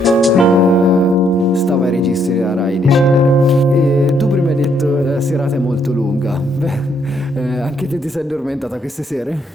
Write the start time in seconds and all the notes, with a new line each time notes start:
0.04 A#3 F4 G#4 C#5, shaker
0.24 shaker
0.35 F#3 C#4 F4
0.40 A#4
2.85 C#3 C#4
2.91 F4 C5